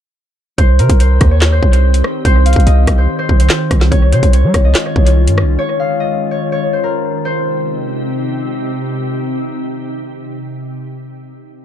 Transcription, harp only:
0.58 1.00 C5 loud
0.79 2.91 A#4 medium
1.00 1.37 C5 medium
1.31 1.58 C#5 medium
1.52 1.72 C5 medium
1.73 2.25 C5 medium
2.25 2.98 C5 loud
2.46 4.12 F5 medium
2.67 4.45 D#5 medium
2.98 3.18 C5 medium
3.19 3.39 C5 medium
3.40 3.97 C5 medium
3.91 4.19 C#5 loud
4.13 4.39 C5 medium
4.33 4.85 C#5 medium
4.65 6.00 D#5 medium
4.86 5.06 C#5 medium
5.06 5.58 C#5 medium
5.59 6.31 C#5 loud
5.80 7.46 F5 medium
6.00 7.79 D#5 medium
6.31 6.52 C#5 medium
6.52 6.79 C#5 loud
6.73 7.25 C5 medium
6.84 8.96 A#4 medium
7.25 9.23 C5 medium

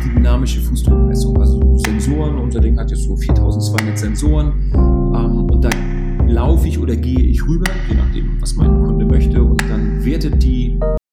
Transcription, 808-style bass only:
0.00 0.14 A#1 loud
0.17 0.84 A#1 loud
0.87 1.34 G#1 loud
1.36 2.55 C2 loud
2.59 3.26 G#1 medium
3.29 4.05 G#2 loud
4.04 4.25 G1 medium
4.26 4.72 G1 loud
4.74 5.46 D#1 loud
5.49 6.17 C#1 medium
6.20 7.12 D#2 loud
7.16 7.88 D#1 loud
7.91 8.59 D#1 loud
8.61 9.08 F1 loud
9.10 9.60 F1 loud
9.58 10.29 G1 loud
10.33 10.97 F1 medium

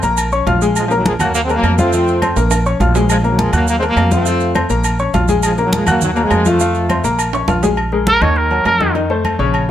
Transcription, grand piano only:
0.03 0.27 A#3 medium
0.03 0.27 A#4 medium
0.03 0.27 A#5 medium
0.32 0.44 C#4 medium
0.32 0.44 C#5 medium
0.32 0.44 C#6 medium
0.47 0.59 F4 medium
0.47 0.59 F5 medium
0.47 0.59 F6 medium
0.62 0.86 G#3 medium
0.62 0.86 G#4 medium
0.62 0.86 G#5 medium
0.91 1.15 A#3 medium
0.91 1.15 A#4 medium
0.91 1.15 A#5 medium
1.20 1.44 F#4 medium
1.20 1.44 F#5 medium
1.20 1.45 F#6 medium
1.50 1.73 A#3 medium
1.50 1.74 A#4 medium
1.50 1.74 A#5 medium
1.79 1.90 F3 medium
1.79 1.91 F4 loud
1.79 1.91 F5 medium
1.93 2.17 F3 medium
1.93 2.17 F4 medium
1.93 2.17 F5 medium
2.22 2.34 C4 medium
2.22 2.34 C5 medium
2.22 2.35 C6 medium
2.36 2.60 A#3 medium
2.36 2.61 A#4 medium
2.36 2.61 A#5 medium
2.66 2.78 C#4 medium
2.66 2.78 C#5 medium
2.66 2.78 C#6 medium
2.81 2.93 F4 medium
2.81 2.93 F5 medium
2.81 2.93 F6 medium
2.95 3.19 G#3 medium
2.95 3.19 G#4 medium
2.95 3.19 G#5 medium
3.24 3.48 A#3 medium
3.24 3.48 A#4 medium
3.24 3.48 A#5 medium
3.53 3.77 F#4 medium
3.53 3.77 F#5 medium
3.53 3.77 F#6 medium
3.82 4.06 A#3 medium
3.82 4.07 A#4 medium
3.82 4.07 A#5 medium
4.11 4.24 F3 medium
4.11 4.24 F4 medium
4.11 4.24 F5 medium
4.26 4.50 F3 medium
4.26 4.50 F4 medium
4.26 4.50 F5 medium
4.55 4.67 C4 medium
4.55 4.67 C5 medium
4.55 4.67 C6 medium
4.70 4.94 A#3 medium
4.70 4.94 A#4 medium
4.70 4.94 A#5 medium
4.99 5.11 C#4 medium
4.99 5.12 C#5 medium
4.99 5.12 C#6 medium
5.14 5.26 F4 medium
5.14 5.26 F5 medium
5.14 5.26 F6 medium
5.29 5.53 G#3 medium
5.29 5.53 G#4 medium
5.29 5.53 G#5 medium
5.58 5.82 A#3 medium
5.58 5.82 A#4 medium
5.58 5.82 A#5 medium
5.87 6.11 F#4 medium
5.87 6.11 F#5 medium
5.87 6.12 F#6 medium
6.17 6.40 A#3 medium
6.17 6.41 A#4 medium
6.17 6.41 A#5 medium
6.46 6.58 F3 medium
6.46 6.58 F4 medium
6.46 6.58 F5 medium
6.61 6.84 F3 medium
6.61 6.85 F4 medium
6.61 6.85 F5 medium
6.90 7.02 C4 medium
6.90 7.02 C5 medium
6.90 7.02 C6 medium
7.04 7.28 A#3 medium
7.04 7.28 A#4 medium
7.04 7.29 A#5 medium
7.34 7.46 C#4 medium
7.34 7.46 C#5 medium
7.34 7.46 C#6 medium
7.49 7.60 F4 medium
7.49 7.60 F5 medium
7.49 7.61 F6 medium
7.63 7.75 G#3 medium
7.63 7.75 G#4 medium
7.63 7.75 G#5 medium
7.92 8.16 G#3 medium
7.92 8.17 G#4 medium
7.92 8.17 A#4 medium
8.22 8.46 D#3 medium
8.22 8.46 D#4 medium
8.22 8.46 D#5 medium
8.51 8.75 F#3 medium
8.51 8.75 F#4 medium
8.51 8.75 A#4 medium
8.80 8.92 D#3 medium
8.80 8.92 D#4 medium
8.80 8.93 D#5 medium
8.95 9.07 D#3 medium
8.95 9.07 D#4 medium
8.95 9.08 D#5 medium
9.10 9.34 A3 medium
9.10 9.34 A4 medium
9.10 9.34 C5 medium
9.39 9.63 C#3 loud
9.39 9.63 C#4 loud
9.39 9.64 C#5 loud

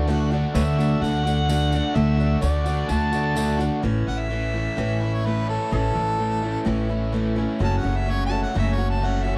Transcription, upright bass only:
0.00 0.43 D2 loud
0.55 0.94 D2 loud
1.02 1.80 D2 loud
1.96 2.35 D2 loud
2.43 2.82 D2 loud
2.90 3.68 D2 loud
3.84 4.03 A1 loud
4.07 4.66 A1 medium
4.78 5.56 A1 loud
5.72 5.92 A1 loud
5.96 6.54 A1 medium
6.66 7.45 A1 loud
7.60 7.80 F#1 loud
7.85 8.44 F#1 medium
8.56 9.34 F#1 loud

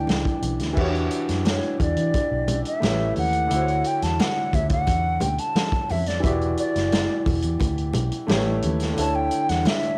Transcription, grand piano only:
0.00 0.72 E3 medium
0.00 0.74 D4 medium
0.00 0.73 E4 soft
0.00 0.75 G4 medium
0.00 0.76 D5 medium
0.73 2.76 E3 medium
0.73 2.77 E4 medium
0.73 2.78 F#4 medium
0.79 2.79 G4 medium
0.79 0.85 C#5 medium
0.87 2.83 D4 medium
2.80 3.50 A3 medium
2.80 3.50 E4 medium
2.80 3.51 G4 medium
2.80 3.51 B4 medium
2.84 3.52 C#5 medium
3.47 6.19 D3 medium
3.47 6.20 D4 medium
3.51 6.20 E4 medium
3.51 6.21 F#4 medium
3.51 3.59 C5 medium
3.62 6.26 C#5 medium
6.20 8.23 E3 medium
6.20 8.24 E4 medium
6.24 8.25 F#4 medium
6.24 8.26 G4 medium
6.24 8.27 D5 medium
8.27 8.96 A3 medium
8.27 8.96 E4 medium
8.27 8.97 G4 medium
8.27 8.98 B4 medium
8.31 8.98 C#5 medium
8.93 9.98 D3 medium
8.93 9.98 D4 medium
8.97 9.98 E4 medium
8.97 9.98 A4 medium
9.01 9.98 C#5 medium

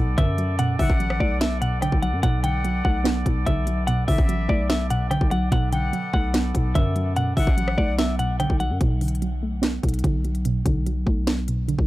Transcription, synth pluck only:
0.00 0.58 B2 medium
0.00 0.16 D3 medium
0.00 0.37 F#3 medium
0.00 0.59 A3 medium
0.00 0.79 B3 medium
0.18 0.78 D3 medium
0.38 0.99 F#3 medium
0.59 1.61 B2 medium
0.80 1.81 D3 medium
1.00 2.02 F#3 medium
1.20 2.23 A3 medium
1.41 2.23 B3 loud
1.62 2.22 B2 medium
1.82 2.23 D3 medium
2.03 2.23 F#3 medium
2.23 3.25 B2 loud
2.44 3.45 D3 medium
2.65 3.66 F#3 medium
2.85 3.88 A3 medium
3.04 4.08 B3 loud
3.26 3.87 B2 medium
3.47 4.07 D3 medium
3.67 4.28 F#3 medium
3.88 4.89 B2 loud
4.08 5.10 D3 medium
4.29 5.31 F#3 medium
4.49 5.52 A3 medium
4.70 5.52 B3 medium
4.91 5.50 B2 medium
5.11 5.52 D3 medium
5.32 5.52 F#3 medium
5.52 6.53 B2 loud
5.72 6.74 D3 medium
5.93 6.95 F#3 medium
6.13 7.16 A3 medium
6.34 7.37 B3 medium
6.55 7.16 B2 medium
6.75 7.36 D3 medium
6.96 7.56 F#3 medium
7.17 8.18 B2 medium
7.37 8.39 D3 medium
7.57 8.59 F#3 medium
7.77 8.80 A3 medium
7.99 8.81 B3 loud
8.19 8.80 B2 medium
8.40 8.81 D3 medium
8.60 8.81 F#3 medium
8.81 9.83 B2 loud
9.01 10.03 D3 medium
9.22 10.23 F#3 medium
9.43 10.45 A3 medium
9.62 10.65 B3 loud
9.84 10.44 B2 medium
10.04 10.65 D3 medium
10.24 10.85 F#3 medium
10.45 11.47 B2 medium
10.66 11.67 D3 medium
10.86 11.87 F#3 medium
11.06 11.87 A3 medium
11.27 11.87 B3 medium
11.48 11.87 B2 medium
11.68 11.87 D3 medium

